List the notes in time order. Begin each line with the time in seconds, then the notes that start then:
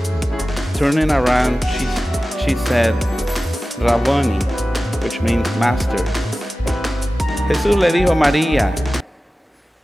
Already playing: F#2 E3 A3 C#4 E4 G#4
0.05 closed hi-hat, cabasa
0.13 C#2
0.22 kick, closed hi-hat
0.29 A3 C#4 E4 G#4
0.39 F#1, closed hi-hat, high bongo, cabasa
0.48 snare
0.57 snare, closed hi-hat, open hi-hat
0.66 F#2, snare
0.74 kick, closed hi-hat, open hi-hat, high bongo, cabasa
0.83 snare
0.92 closed hi-hat
1.01 F#1, cabasa
1.09 kick, snare, closed hi-hat, high bongo, cabasa
1.27 F#1, snare, closed hi-hat
1.36 snare, closed hi-hat
1.40 A3 C#4, snare, closed hi-hat
1.44 E4 G#4, closed hi-hat, cabasa
1.53 E1
1.62 D4 F#5, kick, closed hi-hat, crash
1.67 G3 B3, snare
1.72 D4 F#4
1.79 E1, closed hi-hat, cabasa
1.96 E5, snare, closed hi-hat
2.05 E2, closed hi-hat
2.14 kick, closed hi-hat, high bongo, cabasa
2.23 snare
2.31 D5, closed hi-hat
2.40 B1
2.45 G3 B3, kick, closed hi-hat, cabasa
2.50 D4 F#4
2.66 E2, snare, closed hi-hat
2.75 closed hi-hat
2.84 B4, closed hi-hat, cabasa
2.92 B1
3.01 B4, kick, closed hi-hat
3.08 G3 B3 D4 F#4
3.18 E1, closed hi-hat, high bongo, cabasa
3.27 snare
3.36 snare, closed hi-hat, open hi-hat
3.45 E2, snare
3.53 closed hi-hat, open hi-hat, high bongo, cabasa
3.62 snare
3.71 closed hi-hat
3.80 B1
3.85 G3 B3, kick, snare, closed hi-hat, cabasa
3.90 D4 F#4
4.06 E2, snare, closed hi-hat
4.23 closed hi-hat, cabasa
4.32 B1
4.41 G3 C4 B4, kick, closed hi-hat
4.46 C4 E4, snare
4.51 G4 B4
4.58 A1, closed hi-hat, cabasa
4.75 snare, closed hi-hat
4.84 A2, closed hi-hat
4.93 kick, closed hi-hat, high bongo, cabasa
5.02 snare
5.10 closed hi-hat
5.19 E2
5.25 C4 E4, kick, closed hi-hat, cabasa
5.29 G4 B4
5.45 A2, snare, closed hi-hat
5.54 closed hi-hat
5.63 closed hi-hat, cabasa
5.72 E1
5.80 kick, closed hi-hat
5.87 C4 E4 G4 B4
5.98 A1, closed hi-hat, high bongo, cabasa
6.06 snare
6.15 snare, closed hi-hat, open hi-hat
6.24 A2, snare
6.33 closed hi-hat, open hi-hat, high bongo, cabasa
6.41 snare
6.50 closed hi-hat
6.59 A1
6.66 C4 E4 G4 B4, kick, snare, closed hi-hat, high bongo, cabasa
6.85 G1, snare, closed hi-hat
7.02 D#3 D4 A#4, closed hi-hat, cabasa
7.11 C2
7.19 A#5, kick, closed hi-hat
7.25 D#3 G3, snare
7.30 A#3 D4
7.37 C2, closed hi-hat, cabasa
7.55 A5, snare, closed hi-hat
7.63 G1, closed hi-hat
7.72 kick, closed hi-hat, high bongo, cabasa
7.81 snare
7.89 G5, closed hi-hat
7.98 G1
8.04 D#3 G3, kick, closed hi-hat, cabasa
8.08 A#3 D4
8.24 G1, snare, closed hi-hat
8.33 closed hi-hat
8.42 D#5, closed hi-hat, cabasa
8.51 G1
8.59 kick, closed hi-hat
8.77 C2, closed hi-hat, high bongo, cabasa
8.86 snare
8.94 snare, closed hi-hat, open hi-hat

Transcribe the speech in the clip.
Turning around, she, she said, Rabboni, which means master. Jesús le dijo María,